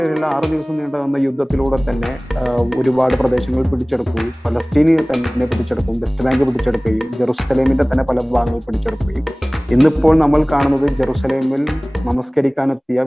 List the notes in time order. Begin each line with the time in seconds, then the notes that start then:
Already playing: D#3 G#3 A#3 C#4 F#4
0.05 shaker
0.16 F4, cross-stick, shaker
0.31 D#4, cross-stick, shaker
0.43 kick, snare
1.50 F1, kick, impact, low conga, shaker
1.65 shaker
1.77 F1, open hi-hat, shaker
1.92 low bongo, shaker
2.04 kick, clap, high bongo, low bongo, shaker
2.19 shaker
2.31 F1, cross-stick, open hi-hat, shaker
2.46 cross-stick, shaker
2.57 kick, low conga, shaker
2.72 cross-stick, shaker
2.84 open hi-hat, low bongo, shaker
2.99 shaker
3.11 G#1, kick, clap, high bongo, shaker
3.26 low bongo, shaker
3.38 A#1, cross-stick, open hi-hat, high bongo, low conga, shaker
3.53 C2, shaker
3.65 D#2, kick, low conga, shaker
3.80 shaker
3.92 open hi-hat, shaker
4.06 D#2, low bongo, shaker
4.18 kick, clap, high bongo, low bongo, shaker
4.33 shaker
4.45 D#2, open hi-hat, shaker
4.60 cross-stick, shaker
4.72 kick, low conga, shaker
4.87 shaker
4.98 A#1, cross-stick, open hi-hat, low bongo, shaker
5.13 snare, shaker
5.25 C#2, kick, clap, high bongo, shaker
5.40 low bongo, shaker
5.52 D#2, cross-stick, snare, open hi-hat, high bongo, low conga, shaker
5.67 shaker
5.79 G1, kick, low conga, shaker
5.94 shaker
6.06 G1, open hi-hat, shaker
6.20 low bongo, shaker
6.32 kick, clap, high bongo, low bongo, shaker
6.47 shaker
6.59 G1, cross-stick, open hi-hat, shaker
6.74 cross-stick, shaker
6.86 kick, low conga, shaker
7.01 cross-stick, shaker
7.13 open hi-hat, low bongo, shaker
7.28 shaker
7.39 G#1, kick, clap, high bongo, shaker
7.54 low bongo, shaker
7.66 A#1, cross-stick, open hi-hat, high bongo, low conga, shaker
7.81 C2, shaker
7.93 G#1, kick, low conga, shaker
8.08 shaker
8.20 open hi-hat, shaker
8.35 G#1, low bongo, shaker
8.47 kick, high bongo, low bongo, shaker
8.61 shaker
8.73 G#1, open hi-hat, shaker
8.88 cross-stick, shaker
9.00 F#1, kick, low conga, shaker
9.15 A#1, shaker
9.27 cross-stick, open hi-hat, low bongo, shaker
9.42 C2, snare, shaker
9.54 A#1, kick, clap, high bongo, shaker
9.69 G#1, low bongo, shaker
9.80 snare, open hi-hat, high bongo, low conga, shaker
9.96 G#1, shaker
10.07 F1, kick, low conga, shaker
10.22 shaker
10.34 F1, open hi-hat, shaker
10.49 low bongo, shaker
10.61 kick, clap, high bongo, low bongo, shaker
10.76 shaker
10.88 F1, cross-stick, open hi-hat, shaker
11.03 cross-stick, shaker
11.15 kick, low conga, shaker
11.30 cross-stick, shaker
11.41 open hi-hat, low bongo, shaker
11.56 shaker
11.68 G#1, kick, clap, high bongo, shaker
11.83 low bongo, shaker
11.95 A#1, cross-stick, open hi-hat, high bongo, low conga, shaker
12.10 C2, shaker